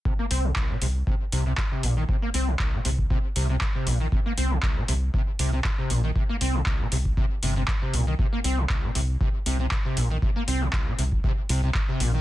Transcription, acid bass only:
X:1
M:4/4
L:1/16
Q:"Swing 16ths" 1/4=118
K:Cm
V:1 name="Acid bass" clef=bass
C, B, C C, C,, C, C, z C, z C, C, z C, B,, E, | C, B, C C, C,, C, C, z C, z C, C, z C, B,, E, | C, B, C C, C,, C, C, z C, z C, C, z C, B,, E, | C, B, C C, C,, C, C, z C, z C, C, z C, B,, E, |
C, B, C C, C,, C, C, z C, z C, C, z C, B,, E, | C, B, C C, C,, C, C, z C, z C, C, z C, B,, E, |]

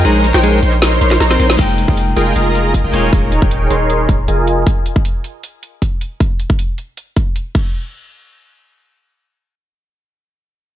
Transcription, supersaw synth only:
X:1
M:4/4
L:1/16
Q:1/4=156
K:Fm
V:1 name="Supersaw synth"
[EBcdb]3 [EBcdg]3 [EBcdc']4 [EBcdc']2 [EBcdb]2 [EBcdc']2 | [FABeg] z2 [FABeg] z2 [FABeg]2 [FABeb]4- [FABeb] [FABeg] [EABda]2 | [EABdb]3 [EABdg]3 [EABdc']4- [EABdc'] z [FABea]4 | z16 |
z16 | z16 | z16 |]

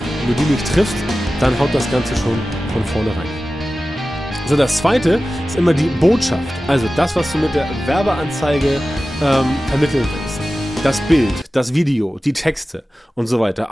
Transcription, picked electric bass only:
X:1
M:4/4
L:1/8
Q:1/4=168
K:Ablyd
V:1 name="Picked electric bass" clef=bass
A,,,2 A,,, A,,, A,,, A,,, F,, E,, | B,,, B,,, B,,, B,,, G,,, G,,, G,,, G,,, | E,, E,, E,, E,, E,, E,, C, G,,, | A,,, A,,, A,,, A,,, A,,, A,,, F,, F,,, |
F,,, F,,, F,,, F,,, F,,, F,,, E,, F,,, | E,, E,, E,, E,, E,, E,, C, E,, | E,, E,, E,, E,, E,, E,, C, B,,, | A,,, A,,, A,,, A,,, A,,, A,,, =E,,, F,,, |]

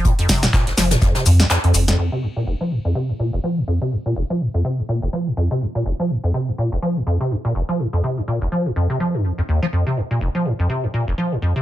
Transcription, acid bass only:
X:1
M:4/4
L:1/16
Q:"Swing 16ths" 1/4=124
K:Fm
V:1 name="Acid bass" clef=bass
A,, F,, C, F,, B,, F,,, F, A,, F,, C, F,, F,, F,, F,, F,, F,, | F,, C, F,, B,, F,,, F, A,, F,, C, F,, B,, F,,, F, A,, F,, C, | F,, B,, F,,, F, A,, F,, C, F,, B,, F,,, F, A,, F,, C, F,, B,, | F,,, F, A,, F,, C, F,, B,, F,,, F, A,, F,, C, F,, B,, F,,, F, |
A,, F,, C, F,, B,, F,,, F, A,, F,, C, F, _G,, F,, F,, E,, F, | F,, C, F,, B,, F,,, F, A,, F,, C, F,, B,, F,,, F, A,, F,, C, |]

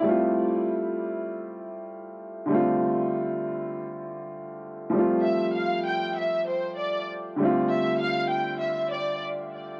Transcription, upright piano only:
X:1
M:4/4
L:1/8
Q:"Swing 16ths" 1/4=98
K:Flyd
V:1 name="Upright piano"
[G,A,CEF]8 | [D,G,A,CF]8 | [F,G,A,CF]8 | [D,G,A,CF]8 |]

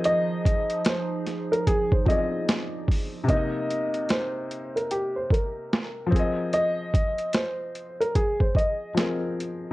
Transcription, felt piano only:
X:1
M:4/4
L:1/8
Q:"Swing 16ths" 1/4=74
K:Fdor
V:1 name="Felt piano"
[F,CAe]4- [F,CAe] [F,CAde]3 | [C,B,Ee]6- [C,B,Ee] [F,CAe]- | [F,CAe]6 [F,CAB]2 |]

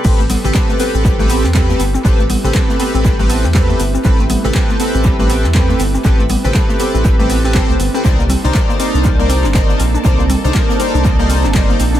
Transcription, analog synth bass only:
X:1
M:4/4
L:1/16
Q:"Swing 16ths" 1/4=120
K:Clyd
V:1 name="Analog synth bass" clef=bass
A,,,2 z A,,, z3 A,,,4 E,,2 z G,,, z | A,,,2 z A,,, z3 A,,,4 E,,2 z G,,, z | A,,,2 z A,,, z3 A,,,4 E,,2 z G,,, z | A,,,2 z A,,, z3 A,,, A,,,4 z C,, G,,, z |
C,,2 z C,, z3 C,,4 G,,,2 z _B,,, z | C,,2 z C,, z3 C,,4 G,,,2 z _B,,, z |]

